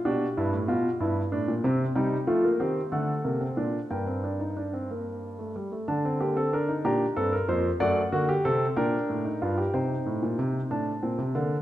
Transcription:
0.05 0.25 B2 medium
0.05 0.25 D4 medium
0.05 1.92 G4 medium
0.37 0.52 G2 medium
0.37 0.57 E4 medium
0.53 0.68 A2 medium
0.68 0.88 B2 medium
0.68 0.88 F4 medium
1.00 1.20 G2 medium
1.00 1.20 E4 medium
1.32 1.47 A2 medium
1.32 1.52 D4 medium
1.48 1.64 A#2 medium
1.64 1.84 C3 medium
1.64 1.84 C4 medium
1.95 2.16 C3 medium
1.95 2.16 G3 medium
1.95 2.16 D#4 medium
1.95 2.89 G5 medium
2.27 2.47 F3 medium
2.27 2.43 A3 medium
2.27 2.47 F4 medium
2.44 2.60 A#3 medium
2.60 2.80 D#3 medium
2.60 2.80 C4 medium
2.60 2.80 G4 medium
2.92 3.12 D3 medium
2.92 3.12 A3 medium
2.92 3.87 A4 medium
2.92 3.87 F#5 medium
3.24 3.45 C3 medium
3.24 3.41 A#3 medium
3.41 3.57 C4 medium
3.57 3.78 A#2 medium
3.57 3.78 D4 medium
3.90 5.51 G2 medium
3.90 4.07 A#3 medium
3.90 5.51 A#4 medium
3.90 5.51 G5 medium
4.07 4.23 C4 medium
4.24 4.40 D4 medium
4.40 4.56 D#4 medium
4.57 4.73 D4 medium
4.73 4.89 C4 medium
4.91 5.38 A#3 medium
5.39 5.55 A3 medium
5.56 5.71 G3 medium
5.72 5.88 A3 medium
5.88 6.82 D3 medium
5.88 6.04 D4 medium
5.88 6.82 A5 medium
6.05 6.20 C4 medium
6.20 6.36 A#3 medium
6.20 6.36 G4 medium
6.37 6.52 C4 medium
6.37 6.52 A4 medium
6.53 6.68 D4 medium
6.53 6.73 A#4 medium
6.68 6.84 D#4 medium
6.85 7.04 A#2 medium
6.85 7.05 D4 medium
6.85 7.05 G4 medium
6.85 7.78 A#5 medium
7.16 7.36 G2 medium
7.16 7.36 C4 medium
7.16 7.32 A4 medium
7.32 7.48 A#4 medium
7.48 7.68 F2 medium
7.48 7.68 A#3 medium
7.48 7.69 C5 medium
7.80 8.00 F#2 medium
7.80 8.00 A3 medium
7.80 8.00 D5 loud
7.80 8.74 F#5 medium
8.12 8.32 D3 medium
8.12 8.32 A#3 medium
8.12 8.28 F#4 loud
8.29 8.44 G4 loud
8.45 8.65 C3 medium
8.45 8.65 C4 medium
8.45 8.65 A4 loud
8.77 8.97 A#2 medium
8.77 9.23 D4 medium
8.77 9.70 A#4 medium
8.77 9.70 G5 medium
9.10 9.29 A2 medium
9.25 9.41 D#4 medium
9.42 9.62 G2 medium
9.42 9.57 F4 medium
9.58 9.73 G4 medium
9.74 9.94 C3 medium
9.74 10.68 D#4 medium
9.74 11.62 C5 medium
9.74 10.68 G5 medium
10.06 10.22 A2 medium
10.22 10.38 A#2 medium
10.39 10.59 C3 medium
10.71 10.90 A2 medium
10.71 10.91 D4 medium
10.71 11.62 A5 medium
11.03 11.18 A#2 medium
11.03 11.22 C4 medium
11.18 11.34 C3 medium
11.35 11.55 D3 medium
11.35 11.55 A#3 medium

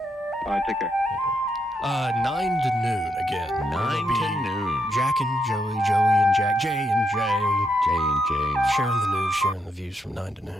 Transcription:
0.04 0.34 D5 medium
0.32 0.47 A#5 medium
0.49 0.63 G5 medium
0.62 0.90 A5 medium
0.90 1.07 G5 medium
1.05 1.19 A#5 medium
1.18 1.49 C6 medium
1.47 1.77 A#5 medium
1.75 1.92 A5 medium
1.91 2.05 F#5 medium
2.04 2.31 G5 medium
2.31 3.35 F#5 medium
3.33 3.46 A5 medium
3.46 3.63 G4 medium
3.61 3.77 A#5 medium
3.76 4.05 D6 medium
4.06 4.23 C6 medium
4.21 4.33 A5 medium
4.34 4.62 A#5 medium
4.64 4.90 D6 medium
4.91 5.22 C6 medium
5.20 5.47 A#5 medium
5.48 5.54 A5 medium
5.75 6.71 G5 medium
6.86 7.15 G5 medium
7.13 7.27 D6 medium
7.28 7.39 B5 medium
7.40 7.66 C6 medium
7.67 7.99 B5 medium
7.97 8.29 D#6 medium
8.27 8.56 D6 medium
8.55 8.73 G5 loud
8.72 8.85 C6 medium
8.85 9.15 D#6 medium
9.14 9.40 D6 medium
9.41 9.47 C6 medium

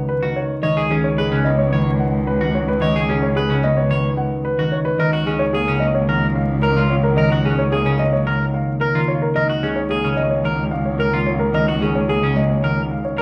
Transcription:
0.00 0.48 C#2 medium
0.00 0.66 C#3 medium
0.00 0.22 D#3 medium
0.00 1.44 B3 medium
0.09 0.26 B4 medium
0.23 0.62 D#3 medium
0.23 0.40 F#4 medium
0.36 0.54 C#5 medium
0.63 4.85 C#2 medium
0.63 0.89 D#3 medium
0.63 0.81 C#5 medium
0.63 0.81 D#5 medium
0.77 0.95 G#4 medium
0.90 1.72 D#3 medium
0.90 1.08 C#4 medium
0.90 1.08 G#4 medium
1.04 1.22 C#5 medium
1.18 1.36 G#4 medium
1.18 1.36 B4 medium
1.32 3.48 C#3 medium
1.32 1.49 C#4 medium
1.44 3.62 B3 medium
1.44 1.63 D#5 medium
1.59 1.76 C#5 medium
1.73 2.39 D#3 medium
1.73 1.90 C#5 medium
2.00 2.17 F#5 medium
2.27 2.45 B4 medium
2.40 2.80 D#3 medium
2.40 2.58 F#4 medium
2.55 2.72 C#5 medium
2.68 2.86 B4 medium
2.81 3.07 D#3 medium
2.81 2.99 C#5 medium
2.81 2.99 D#5 medium
2.96 3.13 G#4 medium
3.08 3.89 D#3 medium
3.08 3.27 C#4 medium
3.08 3.27 G#4 medium
3.23 3.40 C#5 medium
3.36 3.54 G#4 medium
3.36 3.54 B4 medium
3.49 5.02 C#3 medium
3.49 3.67 C#4 medium
3.63 5.02 B3 medium
3.63 3.81 D#5 medium
3.77 3.95 C#5 medium
3.90 4.58 D#3 medium
3.90 4.08 C#5 medium
4.17 4.35 F#5 medium
4.45 4.63 B4 medium
4.59 4.98 D#3 medium
4.59 4.77 F#4 medium
4.72 4.90 C#5 medium
4.85 5.03 B4 medium
4.99 9.21 C#2 medium
4.99 5.25 D#3 medium
4.99 5.13 A#4 medium
4.99 5.17 D#5 medium
5.13 5.31 F#4 medium
5.26 6.08 D#3 medium
5.26 5.45 C#4 medium
5.26 5.44 G#4 medium
5.39 5.58 C#5 medium
5.53 7.70 A#3 medium
5.53 5.71 G#4 medium
5.53 5.72 G#4 medium
5.68 7.84 C#3 medium
5.68 5.86 C#4 medium
5.80 7.98 G#3 medium
5.80 5.99 D#5 medium
5.95 6.13 C#5 medium
6.09 6.75 D#3 medium
6.09 6.26 A#4 medium
6.35 6.54 F5 medium
6.62 6.81 A#4 medium
6.76 7.16 D#3 medium
6.76 6.95 F4 medium
6.90 7.08 C#5 medium
7.03 7.22 A#4 medium
7.17 7.43 D#3 medium
7.17 7.31 A#4 medium
7.17 7.35 D#5 medium
7.32 7.49 F#4 medium
7.44 8.25 D#3 medium
7.44 7.63 C#4 medium
7.44 7.63 G#4 medium
7.59 7.76 C#5 medium
7.71 9.89 A#3 medium
7.71 7.90 G#4 medium
7.85 9.38 C#3 medium
7.85 8.04 C#4 medium
7.99 10.16 G#3 medium
7.99 8.17 D#5 medium
8.13 8.31 C#5 medium
8.27 8.94 D#3 medium
8.27 8.45 A#4 medium
8.54 8.72 F5 medium
8.80 8.99 A#4 medium
8.95 9.35 D#3 medium
8.95 9.13 F4 medium
9.08 9.26 C#5 medium
9.22 9.40 A#4 medium
9.36 13.22 C#2 medium
9.36 9.62 D#3 medium
9.36 9.49 A#4 medium
9.36 9.54 D#5 medium
9.49 9.67 F#4 medium
9.63 10.43 D#3 medium
9.63 9.81 C#4 medium
9.63 9.81 G#4 soft
9.76 9.94 C#5 medium
9.89 12.08 A#3 medium
9.89 10.08 G#4 medium
10.04 12.21 C#3 medium
10.04 10.22 C#4 medium
10.17 12.35 G#3 medium
10.17 10.35 D#5 medium
10.30 10.49 C#5 medium
10.44 11.12 D#3 medium
10.44 10.63 A#4 medium
10.71 10.90 F5 medium
10.85 11.04 C#5 medium
10.99 11.17 A#4 medium
11.13 11.53 D#3 medium
11.13 11.31 F4 medium
11.27 11.45 C#5 medium
11.39 11.58 A#4 medium
11.54 11.81 D#3 medium
11.54 11.68 A#4 medium
11.54 11.72 D#5 medium
11.68 11.86 F#4 medium
11.81 12.63 D#3 medium
11.81 11.99 C#4 medium
11.81 11.99 G#4 soft
11.95 12.13 C#5 medium
12.09 13.22 A#3 medium
12.09 12.26 G#4 medium
12.09 12.27 G#4 medium
12.22 13.22 C#3 medium
12.22 12.40 C#4 medium
12.36 13.22 G#3 medium
12.36 12.54 D#5 medium
12.50 12.67 C#5 medium
12.64 13.22 D#3 medium
12.64 12.81 A#4 medium
12.91 13.08 F5 medium
13.05 13.22 C#5 medium
13.18 13.22 A#4 medium

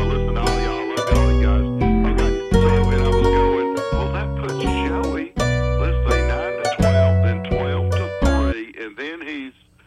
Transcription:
0.00 0.63 E1 medium
0.00 0.41 E3 medium
0.00 0.39 G4 medium
0.00 0.45 B4 medium
0.42 0.98 E4 medium
0.42 0.99 G4 medium
0.42 0.93 G4 medium
0.42 0.98 F#5 medium
0.47 0.97 B4 loud
0.97 1.02 B4 medium
0.97 1.01 D5 medium
1.06 1.12 B4 medium
1.06 1.13 D5 medium
1.11 1.57 B1 medium
1.11 1.79 B2 medium
1.11 1.79 G4 medium
1.15 1.79 C#5 medium
1.80 2.27 F1 medium
1.80 2.37 E4 medium
1.80 2.38 G4 medium
1.80 2.37 F#5 soft
2.16 2.49 G4 medium
2.16 2.53 B4 medium
2.51 3.43 F#1 medium
2.51 3.20 F#3 medium
2.51 2.58 F#4 medium
2.51 2.60 A#4 medium
2.60 2.65 F#4 soft
2.60 2.68 A#4 medium
2.67 2.73 F#4 medium
2.67 2.75 A#4 medium
2.76 2.80 F#4 soft
2.76 2.82 A#4 medium
2.81 2.88 F#4 soft
2.81 2.90 A#4 medium
2.90 2.96 F#4 soft
2.90 2.97 A#4 soft
2.97 3.04 F#4 soft
2.97 3.04 A#4 medium
3.05 3.09 F#4 soft
3.05 3.11 A#4 soft
3.10 3.17 F#4 soft
3.10 3.19 A#4 medium
3.21 3.78 C#4 medium
3.21 3.78 F#4 soft
3.21 3.71 F#4 medium
3.21 3.78 A#4 medium
3.21 3.77 A#4 medium
3.75 4.42 A#4 medium
3.75 4.48 C#5 medium
3.92 4.39 C#2 medium
3.92 4.62 C#3 medium
4.47 4.57 G4 medium
4.47 4.59 B4 medium
4.58 4.64 G4 soft
4.58 4.67 B4 medium
4.63 5.12 C#2 medium
4.63 5.22 C#4 soft
4.63 5.22 F#4 soft
4.63 5.01 F#4 medium
4.63 5.22 A#4 medium
4.63 5.03 A#4 medium
5.01 5.17 A#4 medium
5.01 5.13 C#5 medium
5.36 6.30 B1 medium
5.36 6.06 B3 medium
5.36 6.05 B4 medium
5.36 6.10 D5 medium
6.08 6.65 F#4 soft
6.08 6.66 B4 soft
6.08 6.59 B4 medium
6.08 6.66 D5 medium
6.08 6.64 D5 medium
6.63 6.70 D5 medium
6.63 6.70 F#5 medium
6.79 7.26 F#2 medium
6.79 7.48 F#3 medium
6.79 7.51 B4 medium
6.79 7.52 E5 medium
7.51 7.97 F#2 medium
7.51 8.07 F#4 soft
7.51 8.07 B4 medium
7.51 8.07 D5 medium
7.91 8.21 B4 medium
7.91 8.21 D5 medium
8.22 8.53 C#2 medium
8.22 8.53 C#4 medium
8.22 8.53 C#5 medium
8.22 8.53 F5 medium

